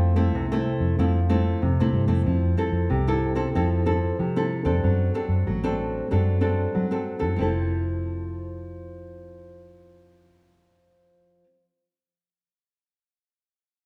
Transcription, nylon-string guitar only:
Already playing: F3 A3 C4 E4
0.16 A3 C4 E4
0.35 C3
0.52 A3 C4 E4
0.99 F3 A3 C4 E4
1.29 A3 C4 E4
1.62 C3
1.80 A3 C4 E4
2.08 A3 C4 E4
2.26 F3
2.57 C4 E4 A4
2.90 C3
3.07 C4 E4 A4
3.35 C4 E4 A4
3.55 F3 C4 E4 A4
3.86 C4 E4 A4
4.19 C3
4.36 C4 E4 A4
4.65 C4 D4 A4
4.84 F#3
5.14 C4 D4 A4
5.47 F#3
5.64 C4 D4 A4
6.11 F#3 C4 D4 A4
6.41 C4 D4 A4
6.75 F#3
6.91 C4 D4 A4
7.19 C4 E4 A4
7.36 F3 C4
7.40 E4 A4

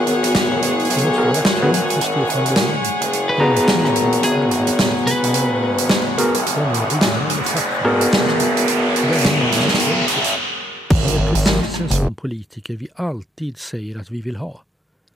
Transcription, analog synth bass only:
0.06 G#1
0.51 G#1
0.62 F#1
0.90 B1
1.34 G#1
1.73 G#1
2.01 G#1
2.29 G#1
2.45 G#1
3.01 F#1
3.84 G#1
4.23 G#1
4.51 G#1
5.24 F#1
6.35 B1
6.46 G#1
6.73 G#1
6.90 G#1
7.45 F#1
8.29 G#1
8.68 G#1
8.96 G#1
9.40 G#1
9.68 B1
10.07 G#1
10.90 G#1
11.18 G#1
11.35 G#1
11.90 F#1

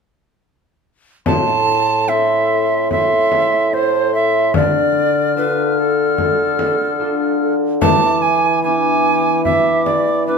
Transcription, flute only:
1.26 C6
2.09 C6
2.92 C6
3.73 C6
4.55 F6
7.82 D6
8.65 D6
9.45 D6
10.28 D6

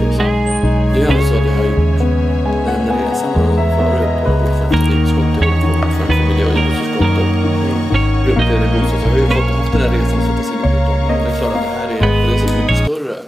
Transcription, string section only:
Already playing: G#4 C#5 G#5
1.09 E5
2.90 A#5
4.71 C#5 D#5 F#5 C#6
8.36 F5 G#5
10.16 A#5
11.99 G#4 D#5 G#5 D#6

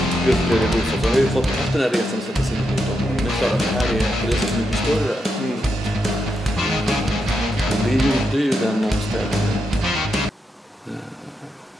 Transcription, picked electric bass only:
0.13 F1
0.32 F1
0.52 A#1
0.72 C1
0.83 D#1
0.93 C1
1.03 A#1
1.14 C1
1.24 C1
1.44 C1
1.55 D#1
1.65 C1
2.36 C1
2.57 C1
2.66 C1
2.78 C1
2.98 C1
3.19 C1
3.28 A#1
3.38 G1
3.48 C1
3.59 F1
3.69 C1
3.80 C1
3.90 C1
4.00 G#1
4.12 A#1
4.20 G#1
4.31 F1
4.41 G#1
4.51 G#1
4.73 G#1
4.83 A#1
4.92 G#1
5.64 G#1
5.85 G#1
5.95 G#1
6.06 G#1
6.26 G#1
6.46 G#1
6.57 F2
6.66 D#2
6.76 G#1
6.87 C#2
6.96 G#1
7.08 G#1
7.16 G#1
7.28 G#1
7.37 A#1
7.47 G#1
7.59 F1
7.68 G#1
7.78 G#1
8.00 G#1
8.09 A#1
8.20 G#1
8.91 G#1
9.13 G#1
9.23 G#1
9.33 G#1
9.54 G#1
9.72 G#1
9.84 F2
9.93 D#2
10.03 G#1
10.14 C#2
10.25 G#1

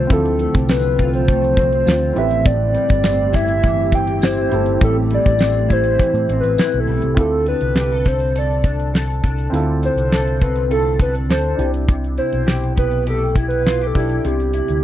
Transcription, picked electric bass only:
0.10 D2
0.54 C2
1.87 D2
2.16 A1
2.90 G1
4.52 G1
4.82 A1
5.26 A1
6.14 A2
6.29 A1
6.44 A1
6.74 B1
6.88 B1
7.03 C2
7.17 D2
7.62 C2
9.23 C2
9.52 D2
9.96 C2
11.29 D2
11.59 C2
12.33 B1
13.95 B1
14.25 C2
14.69 D2

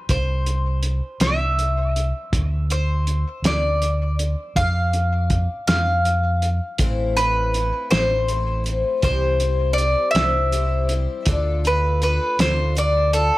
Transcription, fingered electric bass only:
0.09 C2
1.20 C2
2.32 D2
3.42 D2
4.55 F2
5.68 F2
6.79 A1
7.91 A1
9.03 C2
10.15 C2
11.27 D2
12.39 D2

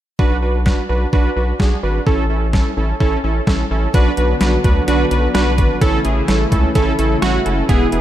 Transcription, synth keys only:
0.19 D4 F#4 B4
0.42 D4 F#4 B4
0.66 D4 F#4 B4
0.89 D4 F#4 B4
1.13 D4 F#4 B4
1.36 D4 F#4 B4
1.60 D4 F#4 G#4
1.83 D4 F#4 B4
2.07 C#4 E4 A4
2.30 C#4 E4 A4
2.53 C#4 E4 A4
2.77 C#4 E4 A4
3.00 C#4 E4 A4
3.24 C#4 E4 A4
3.47 C#4 E4 A4
3.71 C#4 E4 A4
3.94 D4 F#4 B4
4.18 D4 F#4 B4
4.41 D4 F#4 B4
4.64 D4 F#4 B4
4.88 D4 F#4 B4
5.11 D4 F#4 B4
5.34 D4 F#4 B4
5.58 D4 F#4 B4
5.81 C#4 E4 A4
6.05 C#4 E4 G#4
6.28 C#4 E4 A4
6.52 C#4 E4 A4
6.75 C#4 E4 A4
6.99 C#4 E4 A4
7.22 C#4 E4 F#4
7.45 C#4 E4 A4
7.69 B3 E4 G#4
7.93 B3 E4 G#4

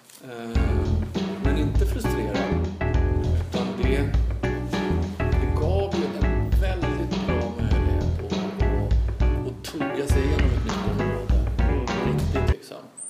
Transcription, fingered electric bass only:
0.55 E1
0.85 E1
1.45 G#1
2.05 B1
2.51 E2
2.81 D#1
2.94 E1
3.24 E1
3.83 G#1
4.43 B1
4.90 E2
5.19 D#1
5.32 E1
5.63 E1
6.21 G#1
6.82 B1
7.28 E2
7.59 D#1
7.71 E1
8.01 E1
8.60 G#1
9.20 B1
10.10 E1
10.39 E1
10.69 muted fingered electric bass stroke
10.87 G#1
11.29 B1
11.58 E2
12.05 D2
12.18 E1
12.35 D#1
12.48 E1

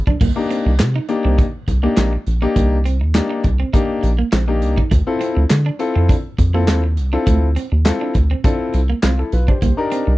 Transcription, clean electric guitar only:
0.07 D4
0.21 A#3
0.51 C4
0.67 muted clean electric guitar stroke
0.96 D#4
1.09 muted clean electric guitar stroke
1.25 C4
1.39 D#4
1.68 muted clean electric guitar stroke
1.83 A#3
1.97 C4
2.13 muted clean electric guitar stroke
2.42 D#4
2.56 A#3
2.85 C4
3.01 muted clean electric guitar stroke
3.30 D#4
3.44 muted clean electric guitar stroke
3.60 C4
3.73 D#4
4.03 muted clean electric guitar stroke
4.19 A#3
4.32 C4
4.48 muted clean electric guitar stroke
4.77 D#4
4.91 A3
5.21 C4
5.37 muted clean electric guitar stroke
5.66 D4
5.80 muted clean electric guitar stroke
5.95 C4
6.09 D4
6.39 muted clean electric guitar stroke
6.54 A#3
6.68 C4
6.84 muted clean electric guitar stroke
7.13 D4
7.27 A3
7.56 C4
7.72 muted clean electric guitar stroke
8.01 D4
8.15 muted clean electric guitar stroke
8.31 C4
8.45 D4
8.74 muted clean electric guitar stroke
8.90 A#3
9.03 C4
9.19 muted clean electric guitar stroke
9.48 D4
9.62 A#3
9.92 C4
10.07 muted clean electric guitar stroke

